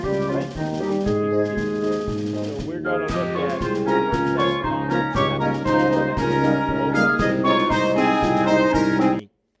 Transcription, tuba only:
\new Staff \with { instrumentName = "Tuba" } { \clef bass \time 2/4 \key aes \major \tempo 4 = 117 des,4 ees,4 | aes,4 ees,4 | aes,4 ees,4 | f,4 c,4 |
des,4 des,4 | des,4 des,4 | des,4 des,4 | c,4 c,4 |
c,4 c,4 | }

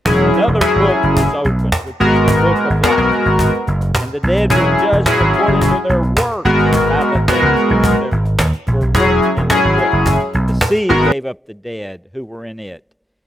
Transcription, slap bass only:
\new Staff \with { instrumentName = "Slap bass" } { \clef bass \time 4/4 \key e \lydian \tempo 4 = 108 e,,8 r16 e,,16 r16 gis,,16 r16 fis,,8 r16 b,,8 r8 gis,,8 | gis,,8 r16 gis,,16 r16 b,,16 r16 gis,,8 r16 fis,,8 r8 b,,8 | e,,8 r16 e,,16 r16 gis,,16 r16 fis,,8 r16 b,,8 r8 gis,,8 | gis,,8 r16 gis,,16 r16 cis,16 r16 b,,8 r16 gis,,8 dis,16 r16 ais,,16 b,,16 |
e,,8 r16 e,,16 r16 gis,,16 r16 fis,,8 r16 b,,8 r8 gis,,8 | }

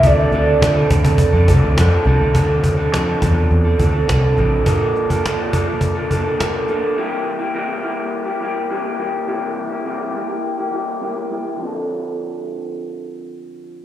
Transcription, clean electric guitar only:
\new Staff \with { instrumentName = "Clean electric guitar" } { \time 4/4 \key d \minor \tempo 4 = 104 <d f c' d' a'>8 <f c' d' a'>8 <d f c' d' a'>16 <c' d' a'>8 <c' d' a'>8 <c' d' a'>16 <f c' d' a'>8 <d f c' d' a'>8 <f c' d' a'>16 <c' d' a'>16 | <d f c' d' a'>8. <c' d' a'>16 <d f c' d' a'>8 <f c' d' a'>8. <c' d' a'>16 <f c' d' a'>16 <c' d' a'>16 <d f c' d' a'>16 <c' d' a'>16 <f c' d' a'>8 | <bes, d f bes d' a'>8. <f bes d' a'>16 <bes, d f bes d' a'>8 <f bes d' a'>16 <f bes d' a'>8 <f bes d' a'>16 <f bes d' a'>16 <f bes d' a'>16 <bes, d f bes d' a'>16 <f bes d' a'>16 <f bes d' a'>8 | <c g bes e' g'>8. <bes e' g'>16 <c g bes e' g'>8 <g bes e' g'>8. <bes e' g'>16 <g bes e' g'>8 <c g bes e' g'>16 <bes e' g'>16 <g bes e' g'>8 |
<c g bes e' g'>8. <bes e' g'>16 <c g bes e' g'>8 <g bes e' g'>16 <bes e' g'>8 <bes e' g'>16 <g bes e' g'>8 <c g bes e' g'>16 <bes e' g'>16 <g bes e' g'>8 | <d f c' d' a'>1 | }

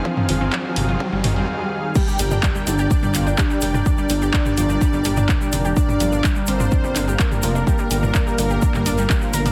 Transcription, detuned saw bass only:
\new Staff \with { instrumentName = "Detuned saw bass" } { \clef bass \time 4/4 \key g \phrygian \tempo 4 = 126 r8 g,,8 r8 g,,8 r16 g,,16 g,,8 r4 | r8 g,,8 r8 g,,8 r16 g,,16 g,,8 r8 f,,8 | r8 g,,8 r8 g,,8 r16 g,,16 g,,8 r8 f,,8 | r8 g,,8 r8 g,,8 r16 g,,16 g,,8 r8 f,,8 |
r8 g,,8 r8 g,,8 r16 g,,16 g,,8 r8 g,,8 | }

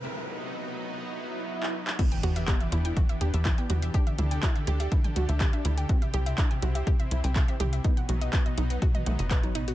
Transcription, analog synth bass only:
\new Staff \with { instrumentName = "Analog synth bass" } { \clef bass \time 4/4 \key e \minor \tempo 4 = 123 r1 | r8 e,8 r8 e,8 r8 e,16 e,8 r16 e,8 | r8 d,8 r8 d,8 r8 d,16 d,8 r16 d,8 | r8 c,8 r8 c,8 r8 c,16 c,8 r16 c,8 |
r8 b,,8 r8 b,,8 r8 b,,16 fis,,8. a,,8 | }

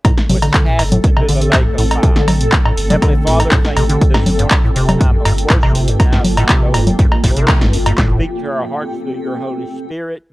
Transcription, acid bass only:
\new Staff \with { instrumentName = "Acid bass" } { \clef bass \time 4/4 \key a \minor \tempo 4 = 121 a,16 r16 c16 d8 a,16 g,16 a,16 r16 c16 d8 a,16 g,16 a,16 r16 | c16 d8 a,16 g,16 a,16 r16 c16 d8 a,16 g,16 a,16 r16 c16 d16~ | d16 g,16 f,16 g,16 r16 a,16 c8 g,16 f,16 g,16 r16 a,16 c8 g,16 | f,16 g,16 r16 a,16 c8 g,16 f,16 g,16 r16 a,16 c8 g,16 f,16 g,16 |
a,8 r2. r8 | }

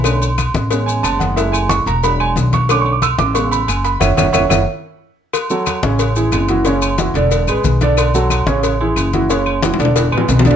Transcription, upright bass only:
\new Staff \with { instrumentName = "Upright bass" } { \clef bass \time 4/4 \key a \major \tempo 4 = 182 b,,4. a,,4. fis,,4~ | fis,,4. e,,4. b,,4~ | b,,4. a,,4. fis,,4 | fis,,8 fis,,8 fis,,8 fis,,8 r2 |
r4. a,,4. fis,,4~ | fis,,4. e,,4 a,,8 b,,4~ | b,,4. a,,4. fis,,4~ | fis,,4. e,,4 a,,8 b,,4 | }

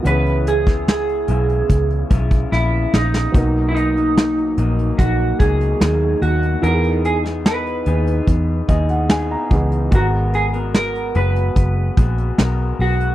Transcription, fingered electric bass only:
\new Staff \with { instrumentName = "Fingered electric bass" } { \clef bass \time 4/4 \key b \major \tempo 4 = 73 cis,4. b,,8 cis,8 b,,8 ais,,8 ais,,8 | b,,4. ais,,8 ais,,8 cis,8 dis,8 dis,8 | e,4. dis,8 e,8 dis,4 cis,8 | gis,,4. fis,,8 fis,,8 ais,,8 b,,8 b,,8 | }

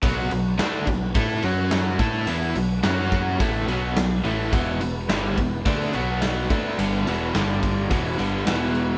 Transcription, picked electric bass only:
\new Staff \with { instrumentName = "Picked electric bass" } { \clef bass \time 4/4 \key b \minor \tempo 4 = 107 b,,8 b,,8 d,8 b,,8 a,8 fis,4 a,8 | e,8 b,,8 fis,4 a,,8 b,,8 b,,8 a,,8 | e,,8 e,,8 g,,8 e,,8 d,8 b,,4 d,8 | g,,8 e,,8 g,,4 e,,8 g,,8 e,,4 | }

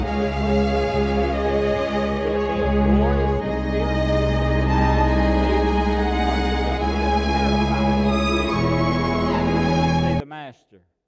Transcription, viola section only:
\new Staff \with { instrumentName = "Viola section" } { \time 4/4 \key des \major \tempo 4 = 70 << { aes'8 aes'4 aes'4 aes'4 aes'8 | \key cis \minor dis'1 | e'1 | } \\ { aes8 aes4 aes4 aes4 aes8 | gis1~ | gis2 gis2 | } >> }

